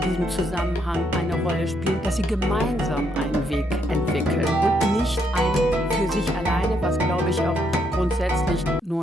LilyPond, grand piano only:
\new Staff \with { instrumentName = "Grand piano" } { \time 4/4 \key e \minor \tempo 4 = 164 <fis fis' fis''>8 <a a' c''>4 dis''4 <fis fis' a'>4 <e e' e''>8 | <e e' e''>4 <g g' b'>8 dis''4 <fis fis' a'>4 <fis fis' fis''>8~ | <fis fis' fis''>8 <a a' c''>4 dis''4 <fis fis' a'>4 <e e' e''>8 | <e e' e''>8 <g g' g''>4 <dis'' dis'''>4 <fis fis' fis''>4 <e' e'' e'''>8~ |
<e' e'' e'''>8 <c' c'' c'''>4 <fis fis' fis''>4 <dis' dis'' dis'''>4 <g g' g''>8 | <e e' e''>8 <g g' g''>4 <dis'' dis'''>4 <fis fis' fis''>4 <e' e'' e'''>8 | }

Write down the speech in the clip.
diesem Zusammenhang eine Rolle spielen, dass sie gemeinsam einen Weg entwickeln und nicht ein für sich alleine, was glaube ich auch grundsätzlich nur